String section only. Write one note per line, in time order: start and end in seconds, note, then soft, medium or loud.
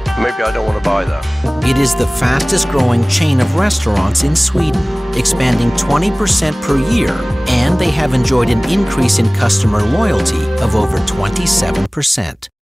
4.74 6.28 G3 medium
4.74 6.28 F4 medium
4.74 6.28 A#4 medium
6.30 7.84 A#3 medium
6.30 7.84 D#4 medium
6.30 7.84 C5 medium
7.86 9.40 G3 medium
7.86 9.40 F4 medium
7.86 9.40 A#4 medium
9.41 10.95 G4 medium
9.41 10.95 C5 medium
10.97 11.86 G3 medium
10.97 11.86 F4 medium
10.97 11.86 A#4 medium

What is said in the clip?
maybe I don't want to buy that. It is the fastest growing chain of restaurants in Sweden, expanding 20% per year, and they have enjoyed an increase in customer loyalty of over 27%.